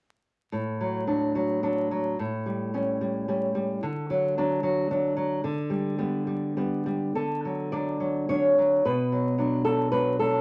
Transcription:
0.52 2.14 A2 soft
0.81 1.06 F#3 soft
1.07 1.34 F#3 soft
1.07 1.62 D4 soft
1.35 1.62 F#3 soft
1.63 1.90 F#3 soft
1.63 2.14 D4 soft
1.91 2.16 F#3 soft
2.19 3.80 A2 soft
2.46 2.73 G3 soft
2.74 3.00 G3 soft
2.74 3.27 C#4 soft
3.01 3.27 G3 soft
3.28 3.54 G3 soft
3.28 3.79 C#4 soft
3.55 3.80 G3 soft
3.83 5.41 D3 medium
4.10 4.37 F#3 soft
4.38 4.62 F#3 soft
4.38 4.89 D4 soft
4.63 4.90 F#3 soft
4.91 5.15 F#3 soft
4.91 5.40 D4 soft
5.17 5.41 F#3 soft
5.44 7.11 D3 medium
5.70 5.97 G3 soft
5.98 6.26 G3 soft
5.98 6.56 B3 soft
6.27 6.56 G3 soft
6.57 6.85 G3 soft
6.57 7.12 B3 soft
6.86 7.12 G3 soft
7.15 8.80 D3 soft
7.15 7.70 A4 medium
7.45 7.72 F#3 soft
7.72 7.99 F#3 soft
7.72 8.29 D4 soft
7.72 8.26 D5 medium
8.00 8.28 F#3 soft
8.29 8.57 F#3 soft
8.29 8.80 D4 soft
8.29 8.82 C#5 medium
8.58 8.82 F#3 soft
8.85 10.40 B2 soft
8.85 9.62 B4 medium
9.12 9.37 F#3 soft
9.38 9.64 F#3 soft
9.38 9.91 D4 soft
9.65 9.91 F#3 soft
9.65 9.91 A4 medium
9.92 10.19 F#3 soft
9.92 10.40 D4 soft
9.92 10.18 B4 medium
10.19 10.40 F#3 soft
10.19 10.40 A4 medium

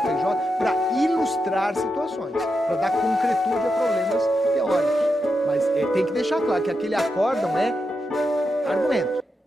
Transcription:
0.04 0.38 E4 medium
0.04 0.37 F#4 medium
0.04 0.39 A4 medium
0.04 0.37 C#5 medium
0.04 2.14 F#5 loud
0.38 0.59 E4 soft
0.38 0.59 F#4 soft
0.38 0.59 C#5 soft
0.60 0.96 E4 medium
0.60 0.95 F#4 medium
0.60 0.96 A4 medium
0.60 0.94 C#5 medium
0.95 1.17 E4 soft
0.95 1.17 F#4 medium
0.95 1.18 C#5 medium
1.17 1.53 E4 medium
1.17 1.52 F#4 medium
1.17 1.53 A4 medium
1.17 1.51 C#5 medium
1.52 1.75 E4 soft
1.52 1.75 F#4 soft
1.52 1.76 C#5 soft
1.75 2.12 E4 medium
1.75 2.11 F#4 medium
1.75 2.11 A4 medium
1.75 2.09 C#5 medium
2.10 2.33 E4 soft
2.10 2.34 F#4 medium
2.10 2.34 C#5 medium
2.33 2.70 E4 medium
2.33 2.69 G#4 medium
2.33 2.68 A4 medium
2.33 2.67 C#5 medium
2.40 2.76 E5 medium
2.40 2.44 F#5 medium
2.68 2.92 E4 soft
2.68 2.93 G#4 soft
2.68 2.92 C#5 soft
2.74 3.53 F#5 loud
2.93 3.28 E4 medium
2.93 3.28 G#4 medium
2.93 3.28 A4 medium
2.93 3.27 C#5 medium
3.28 3.50 E4 soft
3.28 3.51 G#4 soft
3.28 3.50 C#5 medium
3.50 3.86 E4 medium
3.50 3.86 G#4 medium
3.50 3.86 A4 medium
3.50 3.85 C#5 medium
3.50 3.57 F#5 loud
3.56 4.13 E5 loud
3.86 4.09 E4 soft
3.86 4.09 G#4 soft
3.86 4.09 C#5 soft
4.09 4.44 E4 medium
4.09 4.44 G#4 medium
4.09 4.44 A4 medium
4.09 4.43 C#5 medium
4.09 4.68 C#5 loud
4.45 4.66 E4 soft
4.45 4.65 G#4 soft
4.45 4.67 C#5 medium
4.66 5.01 D4 medium
4.66 5.01 E4 medium
4.66 5.01 G#4 medium
4.66 5.00 B4 medium
4.66 5.26 D5 loud
5.01 5.23 D4 soft
5.01 5.23 E4 soft
5.01 5.24 B4 soft
5.23 5.59 D4 medium
5.23 5.59 E4 medium
5.23 5.58 G#4 medium
5.23 5.58 B4 medium
5.23 5.83 C#5 medium
5.60 5.81 D4 soft
5.60 5.81 E4 soft
5.60 5.81 B4 medium
5.81 6.16 D4 medium
5.81 6.15 E4 medium
5.81 6.16 G#4 medium
5.81 6.13 B4 medium
5.81 5.88 C#5 medium
5.87 6.18 B4 medium
6.14 6.38 D4 soft
6.14 6.38 E4 soft
6.14 6.41 A4 medium
6.14 6.38 B4 soft
6.39 6.74 D4 medium
6.39 6.73 E4 medium
6.39 6.74 G#4 medium
6.39 6.52 A4 medium
6.39 6.72 B4 medium
6.52 6.86 G#4 medium
6.73 6.96 D4 soft
6.73 6.97 E4 soft
6.73 6.96 B4 soft
6.97 7.31 D4 medium
6.97 7.31 F#4 medium
6.97 7.31 A4 medium
6.97 7.29 B4 medium
6.97 7.06 E5 medium
7.30 7.53 D4 soft
7.30 7.53 F#4 soft
7.30 7.53 B4 medium
7.35 7.87 F#5 medium
7.53 7.89 D4 medium
7.53 7.89 F#4 medium
7.53 7.88 A4 medium
7.53 7.87 B4 medium
7.89 8.10 D4 soft
7.89 8.10 F#4 medium
7.89 8.10 B4 medium
8.10 8.46 D4 medium
8.10 8.45 F#4 medium
8.10 8.46 A4 medium
8.10 8.44 B4 medium
8.15 8.71 D5 medium
8.45 8.67 D4 soft
8.45 8.68 F#4 soft
8.45 8.68 B4 soft
8.68 9.03 D4 medium
8.68 9.03 F#4 medium
8.68 9.03 A4 medium
8.68 9.02 B4 medium
8.68 9.21 B4 medium
9.03 9.21 D4 soft
9.03 9.21 F#4 soft
9.03 9.21 B4 medium

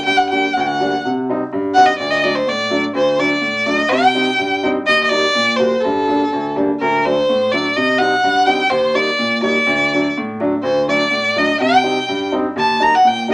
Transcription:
0.05 0.43 G2 medium
0.05 0.18 G5 loud
0.17 0.29 F#5 medium
0.30 0.44 G3 medium
0.30 0.43 A#3 soft
0.30 0.44 D4 medium
0.30 0.55 G5 medium
0.53 0.92 D2 medium
0.53 0.62 F#5 medium
0.60 0.68 G5 medium
0.66 1.02 F#5 medium
0.80 0.92 G3 medium
0.80 0.92 A#3 medium
0.80 0.92 D4 medium
1.05 1.40 C3 medium
1.29 1.40 G3 medium
1.29 1.40 C4 medium
1.29 1.41 D#4 medium
1.53 1.88 G2 medium
1.74 1.88 G3 medium
1.74 1.88 C4 medium
1.74 1.89 D#4 medium
1.74 1.87 F#5 loud
1.86 1.98 D#5 medium
1.98 2.35 D2 medium
1.98 2.12 D5 medium
2.10 2.19 D5 medium
2.10 2.15 D#5 medium
2.17 2.19 D#5 medium
2.17 2.25 D#5 medium
2.23 2.35 F#3 medium
2.23 2.36 A3 medium
2.23 2.36 D4 medium
2.23 2.37 D5 medium
2.35 2.50 C5 medium
2.47 2.83 A2 medium
2.47 2.84 D5 medium
2.70 2.83 F#3 medium
2.70 2.83 A3 medium
2.70 2.83 D4 medium
2.94 3.30 D2 medium
2.94 3.21 C5 medium
3.18 3.31 F#3 medium
3.18 3.31 A3 medium
3.18 3.31 D4 medium
3.18 3.67 D5 medium
3.41 3.78 A2 medium
3.66 3.79 F#3 medium
3.66 3.79 A3 medium
3.66 3.79 D4 medium
3.66 3.91 D#5 medium
3.89 4.27 C3 medium
3.89 4.62 G5 loud
4.14 4.26 G3 medium
4.14 4.27 C4 medium
4.14 4.27 D#4 medium
4.39 4.75 G2 medium
4.63 4.75 G3 medium
4.63 4.75 C4 medium
4.63 4.75 D#4 medium
4.87 5.23 D#2 medium
4.87 5.03 D#5 loud
5.03 5.10 D#5 medium
5.09 5.23 G3 medium
5.09 5.23 A#3 medium
5.09 5.23 D#4 medium
5.09 5.58 D5 loud
5.35 5.71 A#2 medium
5.56 5.71 G3 medium
5.56 5.72 A#3 medium
5.56 5.71 F#4 medium
5.56 5.82 C5 medium
5.80 6.54 A4 medium
5.85 6.20 G2 medium
6.08 6.20 G3 medium
6.08 6.20 A#3 soft
6.08 6.20 D4 medium
6.32 6.68 D2 medium
6.56 6.68 G3 medium
6.56 6.68 A#3 medium
6.56 6.68 D4 medium
6.80 7.16 D2 medium
6.80 7.07 A#4 medium
7.05 7.16 F#3 medium
7.05 7.16 A3 medium
7.05 7.16 D4 medium
7.05 7.53 C5 medium
7.29 7.64 A2 medium
7.51 7.64 F#3 medium
7.51 7.65 A3 medium
7.51 7.64 D4 medium
7.51 7.78 D5 medium
7.76 8.12 C3 medium
7.76 8.00 D#5 medium
7.98 8.12 G3 medium
7.98 8.12 C4 medium
7.98 8.12 D#4 medium
7.98 8.48 F#5 loud
8.24 8.59 G2 medium
8.46 8.59 G3 medium
8.46 8.60 C4 medium
8.46 8.60 D#4 medium
8.46 8.71 G5 medium
8.70 9.07 D#2 medium
8.70 8.97 C5 medium
8.94 9.07 G3 medium
8.94 9.07 A#3 medium
8.94 9.07 D#4 medium
8.94 9.42 D5 medium
9.19 9.55 A#2 medium
9.42 9.55 G3 medium
9.42 9.55 A#3 medium
9.42 9.56 D#4 medium
9.42 10.12 D5 medium
9.67 10.03 D2 medium
9.93 10.04 F#3 medium
9.93 10.05 A3 medium
9.93 10.05 D4 medium
10.17 10.53 A2 medium
10.40 10.52 F#3 medium
10.40 10.52 A3 medium
10.40 10.52 D4 medium
10.63 10.99 D2 medium
10.63 10.86 C5 medium
10.88 11.00 F#3 medium
10.88 11.00 A3 medium
10.88 11.00 D4 medium
10.88 11.40 D5 medium
11.11 11.47 A2 medium
11.36 11.48 F#3 medium
11.36 11.48 A3 medium
11.36 11.48 D4 medium
11.36 11.60 D#5 medium
11.60 11.96 C3 medium
11.60 12.29 G5 loud
11.83 11.96 G3 medium
11.83 11.96 C4 medium
11.83 11.96 D#4 medium
12.09 12.44 G2 medium
12.32 12.44 G3 medium
12.32 12.44 C4 medium
12.32 12.44 D#4 medium
12.56 12.92 D#2 medium
12.56 12.84 A5 medium
12.79 12.92 G3 medium
12.79 12.92 A#3 medium
12.79 12.92 D#4 medium
12.79 12.96 A#5 medium
12.95 13.09 F#5 medium
13.04 13.34 A#2 medium
13.04 13.30 G5 loud
13.28 13.34 G3 medium
13.28 13.34 A#3 medium
13.28 13.34 D#4 medium

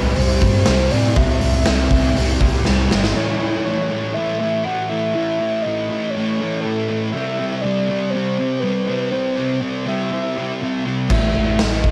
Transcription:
0.00 0.11 C2 medium
0.00 0.17 C3 medium
0.00 0.17 G3 medium
0.00 0.18 C4 medium
0.00 0.17 B4 medium
0.16 0.36 C2 medium
0.16 0.65 C3 medium
0.16 0.67 G3 loud
0.16 0.67 C4 loud
0.16 0.65 C5 medium
0.16 open hi-hat medium
0.41 0.61 G2 medium
0.41 kick medium
0.41 open hi-hat medium
0.65 0.86 C2 loud
0.65 1.16 C3 medium
0.65 0.93 G3 medium
0.65 0.91 C4 medium
0.65 0.93 C5 loud
0.65 snare loud
0.65 open hi-hat medium
0.91 1.11 A2 medium
0.91 1.17 C4 medium
0.91 1.18 D5 loud
0.91 open hi-hat medium
0.95 1.16 G3 medium
1.16 1.36 C2 loud
1.16 2.16 C3 loud
1.16 1.93 G3 medium
1.16 1.91 C4 loud
1.16 2.66 E5 loud
1.16 kick loud
1.16 open hi-hat medium
1.41 1.62 C2 medium
1.41 open hi-hat medium
1.66 1.86 C2 loud
1.66 snare loud
1.66 open hi-hat medium
1.91 2.10 C2 medium
1.91 2.16 G3 medium
1.91 2.17 C4 medium
1.91 kick medium
1.91 open hi-hat medium
2.16 2.36 C2 medium
2.16 2.63 C3 medium
2.16 2.65 G3 loud
2.16 2.65 C4 medium
2.16 open hi-hat medium
2.41 2.60 C2 medium
2.41 kick medium
2.41 open hi-hat medium
2.65 2.85 C2 medium
2.65 3.14 C3 medium
2.65 2.91 G3 medium
2.65 2.89 C4 medium
2.65 snare medium
2.90 3.10 G1 loud
2.90 3.15 G3 medium
2.90 3.14 C4 medium
2.90 snare loud
3.04 snare medium
3.15 3.64 A2 loud
3.15 3.41 E3 loud
3.15 3.39 A3 loud
3.15 3.62 C#5 loud
3.39 3.65 E3 medium
3.39 3.66 A3 medium
3.64 3.91 A2 medium
3.64 3.90 E3 medium
3.64 3.90 A3 medium
3.64 4.16 C#5 loud
3.90 4.13 A2 medium
3.90 4.15 E3 medium
3.90 4.16 A3 medium
4.14 4.63 A2 medium
4.14 4.42 E3 medium
4.14 4.39 A3 medium
4.14 4.38 E5 loud
4.39 4.66 E3 medium
4.39 4.66 A3 medium
4.39 4.63 E5 medium
4.65 5.13 A2 medium
4.65 4.91 E3 medium
4.65 4.89 A3 medium
4.65 4.90 F#5 loud
4.89 5.14 E3 medium
4.89 5.15 A3 medium
4.89 5.63 E5 loud
5.14 5.63 A2 medium
5.14 5.41 E3 loud
5.14 5.38 A3 loud
5.39 5.66 E3 soft
5.39 5.66 A3 medium
5.62 5.90 A2 medium
5.62 6.12 D#5 loud
5.67 5.90 E3 medium
5.67 5.89 A3 loud
5.90 6.14 A2 medium
5.90 6.16 E3 medium
5.90 6.16 A3 medium
6.10 6.62 C#5 loud
6.15 6.64 A2 medium
6.15 6.42 E3 medium
6.15 6.39 A3 medium
6.40 6.65 E3 medium
6.40 6.65 A3 medium
6.61 7.00 A4 medium
6.65 7.13 A2 medium
6.65 6.91 E3 medium
6.65 6.88 A3 loud
6.89 7.15 E3 medium
6.89 7.12 A3 medium
7.11 7.63 C3 medium
7.11 7.63 E5 loud
7.15 7.40 G3 medium
7.15 7.38 C4 loud
7.38 7.64 G3 medium
7.38 7.65 C4 medium
7.61 7.90 C3 medium
7.61 7.90 G3 medium
7.61 8.12 D5 medium
7.66 7.88 C4 medium
7.89 8.13 C3 medium
7.89 8.14 G3 medium
7.89 8.15 C4 medium
8.10 8.61 C3 medium
8.10 8.61 C5 loud
8.15 8.40 G3 medium
8.15 8.38 C4 medium
8.39 8.63 G3 medium
8.39 8.64 C4 medium
8.60 9.11 C3 medium
8.60 9.11 B4 medium
8.64 8.88 G3 loud
8.64 8.86 C4 loud
8.88 9.12 G3 medium
8.88 9.12 C4 medium
9.11 9.60 C3 loud
9.11 9.38 G3 loud
9.11 9.35 C4 loud
9.11 9.58 C5 medium
9.37 9.61 G3 medium
9.37 9.62 C4 medium
9.61 9.87 C3 medium
9.61 9.86 G3 medium
9.61 9.84 C4 medium
9.86 10.10 C3 medium
9.86 10.11 G3 medium
9.86 10.11 C4 medium
9.86 10.82 E5 loud
10.11 10.60 C3 medium
10.11 10.38 G3 medium
10.11 10.36 C4 medium
10.37 10.61 G3 medium
10.37 10.62 C4 medium
10.62 11.09 C3 medium
10.62 10.87 G3 loud
10.62 10.85 C4 loud
10.86 11.10 G3 medium
10.86 11.09 C4 medium
11.10 11.33 A1 medium
11.10 11.60 A2 medium
11.10 11.36 E3 medium
11.10 11.35 A3 loud
11.10 11.63 E5 loud
11.10 kick loud
11.10 crash medium
11.35 11.59 A1 medium
11.35 11.61 E3 medium
11.35 11.62 A3 medium
11.59 11.83 A1 medium
11.59 11.87 A2 medium
11.59 11.86 E3 medium
11.59 11.85 A3 medium
11.59 11.91 D#5 medium
11.59 snare loud
11.59 open hi-hat medium
11.84 11.91 A1 medium
11.84 11.91 A2 medium
11.84 11.91 E3 medium
11.84 11.91 A3 medium
11.84 kick medium

